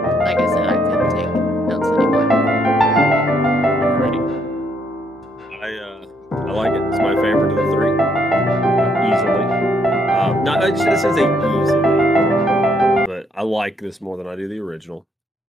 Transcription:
\new Staff \with { instrumentName = "Upright piano" } { \time 3/4 \key c \mixolydian \tempo 4 = 185 << { ees''8 f''8 c''8 d''8 ees''8. d''16 | c''2 r8 bes'8 | \key c \major c''8 d''8 e''8 f''8 g''8 a''8 | f''8 e''8 d''8 f''8 e''8 d''8 |
c''2.~ | c''2 r4 | r4 e''8. f''16 e''8 c''8 | d''8. c''8. d''8 e''8 f''8 |
e''8 d''8 g''8 e''8 f''8 e''8 | d''8. f''4 e''16 f''8 g''8 | r4 e''8. f''16 e''8 c''8 | d''8. c''8. d''8 e''8 f''8 |
e''8 d''8 g''8 e''8 g''8 f''8 | } \\ { <f,, f,>4 <a c' ees'>4 <a c' ees'>4 | <f,, f,>4 <a c' ees'>4 <a c' ees'>4 | <a,, a,>4 <a c' f'>4 <a c' f'>4 | <g,, g,>4 <b d' g'>4 <b d' g'>4 |
<c, c' e' g'>2.~ | <c, c' e' g'>2. | <c,, c,>4 <g e' g'>4 <g e' g'>4 | <g,, g,>4 <g e' g'>4 <g e' g'>4 |
<b,, b,>4 <g f' g'>4 <g f' g'>4 | <b,, b,>4 <g f' g'>4 <g f' g'>4 | <c,, c,>4 <g e' g'>4 <g e' g'>4 | <g,, g,>4 <g e' g'>4 <g e' g'>4 |
<e,, e,>4 <g c' g'>4 <g c' g'>4 | } >> }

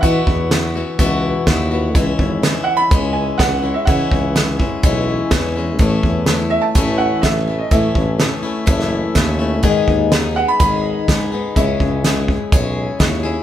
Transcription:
<<
  \new Staff \with { instrumentName = "Upright piano" } { \time 4/4 \key cis \minor \tempo 4 = 125 fis''2. r4 | r4. fis''16 b''8. gis''8 fis''8. e''16 | fis''2. r4 | r4. e''16 a''8. fis''8 e''8. dis''16 |
e''2. r4 | r4. fis''16 b''16 b''2 | e''2. r4 | }
  \new Staff \with { instrumentName = "Steel-string acoustic guitar" } { \time 4/4 \key cis \minor <e, b, e b e' fis'>4 <e b e' fis'>8 <e b e' fis'>8 <e, b, e b e' fis'>4 <e b e' fis'>8 <e b e' fis'>8 | <cis e gis cis' e'>4 <e gis cis' e'>4 <cis e gis cis' e'>4 <e gis cis' e'>8 <gis cis' e'>8 | <cis e gis cis' e'>4 <e gis cis' e'>8 <gis cis' e'>8 <cis e gis cis' e'>4 <e gis cis' e'>8 <gis cis' e'>8 | <a, e a cis' e'>4 <e a cis' e'>4 <a, e a cis' e'>4 <e a cis' e'>8 <a cis' e'>8 |
<a, e a cis' e'>4 <e a cis' e'>8 <a cis' e'>8 <a, e a cis' e'>4 <e a cis' e'>8 <a cis' e'>8 | <gis, dis gis b dis' gis'>4 <gis b dis' gis'>8 <gis b dis' gis'>8 <gis, dis gis b dis' gis'>4 <gis b dis' gis'>8 <gis b dis' gis'>8 | <cis gis cis' e' gis'>4 <gis cis' e' gis'>4 <cis gis cis' e' gis'>4 <gis cis' e' gis'>8 <cis' e' gis'>8 | }
  \new Staff \with { instrumentName = "Tuba" } { \clef bass \time 4/4 \key cis \minor e8 e,4. cis,4 dis,4 | cis,8 gis,,4 r8 cis,4 cis,4 | cis8 cis,4. b,,4 e,4 | a,,8 e,4. a,,4 a,,4 |
a,8 a,,4 r8 fis,,4 dis,4 | gis,,8 dis,4. gis,,4 gis,4 | cis,8 cis,4. b,,4 dis,4 | }
  \new DrumStaff \with { instrumentName = "Drums" } \drummode { \time 4/4 <hh bd>8 bd8 <hh sn>4 <hh bd>4 <hh bd sn>4 | <hh bd>8 bd8 <hh sn>4 <hh bd>4 <hh bd sn>4 | <hh bd>8 bd8 <hh sn>8 bd8 <hh bd>4 <hh bd sn>4 | <hh bd>8 bd8 <hh sn>4 <hh bd>4 <hh bd sn>4 |
<hh bd>8 bd8 <hh sn>4 <hh bd>16 sn8. <hh bd sn>4 | <hh bd>8 bd8 <hh sn>4 <hh bd>4 <hh bd sn>4 | <hh bd>8 bd8 <hh sn>8 bd8 <hh bd>4 <hh bd sn>4 | }
>>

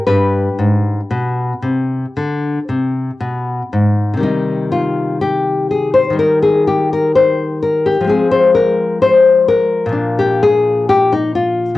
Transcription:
\new Staff \with { instrumentName = "Nylon-string guitar" } { \time 4/4 \key c \minor \tempo 4 = 62 << { <g' b'>2. r4 | ees'8 f'8 g'8 aes'16 c''16 bes'16 aes'16 g'16 bes'16 c''8 bes'16 g'16 | aes'16 c''16 bes'8 c''8 bes'8. g'16 aes'8 g'16 ees'16 f'8 | } \\ { g,8 aes,8 b,8 c8 d8 c8 b,8 aes,8 | <c ees g>2 <ees g>2 | <f aes c'>2 <bes, f d'>2 | } >> }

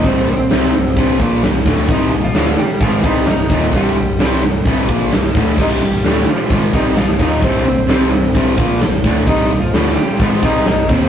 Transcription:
<<
  \new Staff \with { instrumentName = "Clean electric guitar" } { \time 4/4 \key c \minor \tempo 4 = 130 <c' c''>8 <c' c''>2 r4. | <ees' ees''>8. <f f'>8. <g g'>8 <f f'>8 <ees' ees''>8 <ees' ees''>4 | <g g'>4 r2. | <ees' ees''>8 <g g'>4 <f f'>4 <ees' ees''>8 <f f'>8 <ees' ees''>8 |
<c' c''>8 <c' c''>2 r4. | <ees' ees''>8. <f f'>8. <g g'>8 <f f'>8 <ees' ees''>8 <ees' ees''>8 <c' c''>8 | }
  \new Staff \with { instrumentName = "Distorted electric guitar" } { \clef bass \time 4/4 \key c \minor <c, g, c>8 <c, g,>8 <c g c'>8 <c, g,>8 <c, g, c>8 <bes, f bes>8 <c, g,>8 <d, a, d>8 | <c, g, c>8 <c, g,>8 <d, a, d>8 r8 <aes, ees aes>8 <c g c'>8 <c, g,>8 <ees, bes, ees>8 | <c, g, c>8 <c, g,>8 <c g c'>8 <c, g,>8 <c, g, c>8 <bes, f bes>8 <c, g,>8 <d, a, d>8 | <c, g, c>8 <c, g,>8 <d, a, d>8 r8 <aes, ees aes>8 <c g c'>8 <c, g,>8 <ees, bes, ees>8 |
<c, g, c>8 <c, g,>8 <c g c'>8 <c, g,>8 <c, g, c>8 <bes, f bes>8 <c, g,>8 <d, a, d>8 | <c, g, c>8 <c, g,>8 <d, a, d>8 r8 <aes, ees aes>8 <c g c'>8 <c, g,>8 <ees, bes, ees>8 | }
  \new Staff \with { instrumentName = "Distorted electric guitar" } { \clef bass \time 4/4 \key c \minor <c, g, c>8 <c, g,>8 <c g c'>8 <c, g,>8 <c, g, c>8 <bes, f bes>8 <c, g,>8 <d, a, d>8 | <c, g, c>8 <c, g,>8 <d, a, d>8 r8 <aes, ees aes>8 <c g c'>8 <c, g,>8 <ees, bes, ees>8 | <c, g, c>8 <c, g,>8 <c g c'>8 <c, g,>8 <c, g, c>8 <bes, f bes>8 <c, g,>8 <d, a, d>8 | <c, g, c>8 <c, g,>8 <d, a, d>8 r8 <aes, ees aes>8 <c g c'>8 <c, g,>8 <ees, bes, ees>8 |
<c, g, c>8 <c, g,>8 <c g c'>8 <c, g,>8 <c, g, c>8 <bes, f bes>8 <c, g,>8 <d, a, d>8 | <c, g, c>8 <c, g,>8 <d, a, d>8 r8 <aes, ees aes>8 <c g c'>8 <c, g,>8 <ees, bes, ees>8 | }
  \new Staff \with { instrumentName = "Picked electric bass" } { \clef bass \time 4/4 \key c \minor c,,8 c,,8 c,8 c,,8 c,,8 bes,,8 c,,8 d,,8 | c,,8 c,,8 d,,8 r8 aes,,8 c,8 c,,8 ees,,8 | c,,8 c,,8 c,8 c,,8 c,,8 bes,,8 c,,8 d,,8 | c,,8 c,,8 d,,8 r8 aes,,8 c,8 c,,8 ees,,8 |
c,,8 c,,8 c,8 c,,8 c,,8 bes,,8 c,,8 d,,8 | c,,8 c,,8 d,,8 r8 aes,,8 c,8 c,,8 ees,,8 | }
  \new DrumStaff \with { instrumentName = "Drums" } \drummode { \time 4/4 <hho bd>8 hho8 <hho sn>8 hho16 sn16 <hho bd>8 <hho bd>8 <hho sn>8 <hho bd>8 | <hho bd>8 hho8 <hho sn>8 hho8 <hho bd>8 <hho bd>8 <hho sn>8 <hho bd sn>8 | <hho bd>8 hho8 <hho sn>8 hho8 <hho bd>8 <hho bd>8 <hho sn>8 <hho bd sn>8 | <cymc bd>8 hho8 <hho sn>8 hho8 <hho bd>8 <hho bd>8 <hho sn>8 <hho bd>8 |
<hho bd>8 hho8 <hho sn>8 hho16 sn16 <hho bd>8 <hho bd>8 <hho sn>8 <hho bd>8 | <hho bd>8 hho8 <hho sn>8 hho16 sn16 <hho bd>8 <hho bd>8 <hho sn>8 <hho bd sn>8 | }
>>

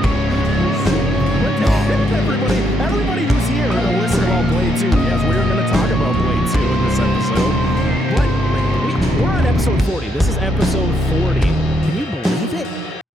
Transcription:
<<
  \new Staff \with { instrumentName = "Lead electric guitar" } { \time 4/4 \key c \phrygian \tempo 4 = 74 des''4 des''4. r4. | r8 f''4 r8 ees''4 des''4 | c''2. r4 | r1 | }
  \new Staff \with { instrumentName = "Distorted electric guitar" } { \clef bass \time 4/4 \key c \phrygian <des, aes, des>1 | <bes, f bes>1 | <c, g, c>1 | r1 | }
  \new Staff \with { instrumentName = "Distorted electric guitar" } { \clef bass \time 4/4 \key c \phrygian <des, aes, des>2.~ <des, aes, des>8 <des, aes, des>8 | <bes, f bes>2.~ <bes, f bes>8 <bes, f bes>8 | <c, g, c>2.~ <c, g, c>8 <c, g, c>8 | r8 c,4. ees,8 r4. | }
  \new Staff \with { instrumentName = "Distorted electric guitar" } { \clef bass \time 4/4 \key c \phrygian <des, aes, des>1 | <bes, f bes>1 | <c, g, c>1 | r8 c,4. ees,8 r4. | }
  \new Staff \with { instrumentName = "Picked electric bass" } { \clef bass \time 4/4 \key c \phrygian des,,4 f,,4 aes,,4 aes,,4 | bes,,4 ees,,4 f,,4 g,,8 des,,8 | c,,4 ees,,4 g,,4 ees,,4 | r8 c,,4. ees,,8 r4. | }
  \new DrumStaff \with { instrumentName = "Drums" } \drummode { \time 4/4 <cymc bd>8 cymc8 <cymc sn>8 cymc8 <cymc bd>8 cymc8 <cymc sn>8 cymc8 | <cymc bd>8 cymc8 <cymc sn>8 cymc8 <cymc bd>8 cymc8 <cymc sn>8 cymc8 | <cymc bd>8 cymc8 <cymc sn>8 cymc8 <cymc bd>8 cymc8 sn16 tommh16 toml16 tomfh16 | <cymc bd>8 <cymc bd sn>8 <cymc sn>8 cymc8 <cymc bd>8 cymc8 <cymc sn>8 cymc8 | }
>>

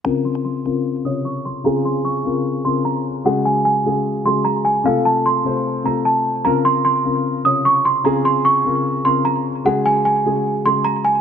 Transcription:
<<
  \new Staff \with { instrumentName = "Celesta" } { \time 4/4 \key bes \minor \tempo 4 = 150 bes''8 c'''8 c'''4. ees'''8 des'''8 c'''8 | bes''8 c'''8 des'''4. c'''8 bes''8 r8 | ges''8 aes''8 aes''4. c'''8 bes''8 aes''8 | f''8 a''8 c'''4. bes''8 a''4 |
bes''8 c'''8 c'''4. ees'''8 des'''8 c'''8 | bes''8 c'''8 des'''4. c'''8 bes''8 r8 | ges''8 aes''8 aes''4. c'''8 bes''8 aes''8 | }
  \new Staff \with { instrumentName = "Grand piano" } { \time 4/4 \key bes \minor <des c' f' bes'>4 r8 <des c' f' bes'>8 r8 <c des f' des''>4 r8 | <des c' f' aes'>4 r8 <des c' f' bes'>8 r8 <des c' f' bes'>4 r8 | <des aes ges' aes'>4 r8 <des aes ges' aes'>8 r8 <des aes ges' aes'>4 r8 | <c a f' a'>4 r8 <c a f' c''>8 r8 <c a f' a'>4 r8 |
<des c' f' bes'>4 r8 <des c' f' bes'>8 r8 <c des f' des''>4 r8 | <des c' f' aes'>4 r8 <des c' f' bes'>8 r8 <des c' f' bes'>4 r8 | <des aes ges' aes'>4 r8 <des aes ges' aes'>8 r8 <des aes ges' aes'>4 r8 | }
>>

